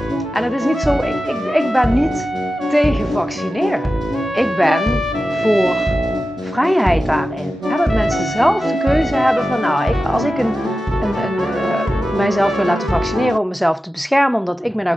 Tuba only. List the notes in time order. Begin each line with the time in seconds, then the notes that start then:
Already playing: A1
0.37 E2
0.86 B1
1.35 F#2
1.85 B1
2.33 F#2
2.86 B1
3.36 F#2
3.86 A1
4.36 E2
4.85 D2
5.10 F#1
5.36 A1
5.60 B1
5.86 B1
6.36 F#2
6.86 B1
7.37 F#2
7.87 A1
8.37 E2
8.86 B1
9.37 G1
9.88 F#1
10.37 C#2
10.88 F#1
11.38 C#2
11.87 F#1
12.38 C#2
12.89 F#1